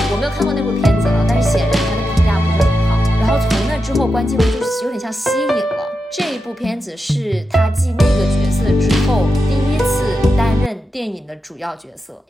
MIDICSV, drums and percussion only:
0, 0, Header, 1, 2, 480
1, 0, Start_track
1, 0, Key_signature, 1, "major"
1, 0, Tempo, 884956
1, 460, Time_signature, 4, 2, 24, 8
1, 2383, Tempo, 899550
1, 5726, End_track
2, 0, Start_track
2, 0, Title_t, "Drums"
2, 227, Note_on_c, 9, 42, 69
2, 281, Note_off_c, 9, 42, 0
2, 462, Note_on_c, 9, 36, 89
2, 462, Note_on_c, 9, 42, 79
2, 516, Note_off_c, 9, 36, 0
2, 517, Note_off_c, 9, 42, 0
2, 698, Note_on_c, 9, 42, 60
2, 752, Note_off_c, 9, 42, 0
2, 937, Note_on_c, 9, 42, 76
2, 945, Note_on_c, 9, 38, 107
2, 992, Note_off_c, 9, 42, 0
2, 999, Note_off_c, 9, 38, 0
2, 1177, Note_on_c, 9, 36, 88
2, 1178, Note_on_c, 9, 42, 68
2, 1231, Note_off_c, 9, 36, 0
2, 1232, Note_off_c, 9, 42, 0
2, 1417, Note_on_c, 9, 36, 87
2, 1417, Note_on_c, 9, 42, 79
2, 1472, Note_off_c, 9, 36, 0
2, 1472, Note_off_c, 9, 42, 0
2, 1654, Note_on_c, 9, 42, 57
2, 1709, Note_off_c, 9, 42, 0
2, 1900, Note_on_c, 9, 42, 86
2, 1904, Note_on_c, 9, 38, 103
2, 1955, Note_off_c, 9, 42, 0
2, 1958, Note_off_c, 9, 38, 0
2, 2144, Note_on_c, 9, 42, 66
2, 2198, Note_off_c, 9, 42, 0
2, 2383, Note_on_c, 9, 36, 93
2, 2388, Note_on_c, 9, 38, 77
2, 2437, Note_off_c, 9, 36, 0
2, 2441, Note_off_c, 9, 38, 0
2, 3345, Note_on_c, 9, 38, 57
2, 3398, Note_off_c, 9, 38, 0
2, 3580, Note_on_c, 9, 48, 60
2, 3634, Note_off_c, 9, 48, 0
2, 3824, Note_on_c, 9, 47, 88
2, 3877, Note_off_c, 9, 47, 0
2, 3945, Note_on_c, 9, 45, 72
2, 3999, Note_off_c, 9, 45, 0
2, 4068, Note_on_c, 9, 43, 100
2, 4122, Note_off_c, 9, 43, 0
2, 4187, Note_on_c, 9, 43, 82
2, 4240, Note_off_c, 9, 43, 0
2, 4308, Note_on_c, 9, 49, 84
2, 4308, Note_on_c, 9, 51, 64
2, 4309, Note_on_c, 9, 36, 103
2, 4361, Note_off_c, 9, 49, 0
2, 4361, Note_off_c, 9, 51, 0
2, 4362, Note_off_c, 9, 36, 0
2, 4545, Note_on_c, 9, 51, 54
2, 4599, Note_off_c, 9, 51, 0
2, 4785, Note_on_c, 9, 51, 75
2, 4792, Note_on_c, 9, 38, 107
2, 4838, Note_off_c, 9, 51, 0
2, 4845, Note_off_c, 9, 38, 0
2, 5027, Note_on_c, 9, 51, 64
2, 5081, Note_off_c, 9, 51, 0
2, 5264, Note_on_c, 9, 51, 72
2, 5317, Note_off_c, 9, 51, 0
2, 5501, Note_on_c, 9, 36, 77
2, 5501, Note_on_c, 9, 51, 50
2, 5554, Note_off_c, 9, 36, 0
2, 5554, Note_off_c, 9, 51, 0
2, 5726, End_track
0, 0, End_of_file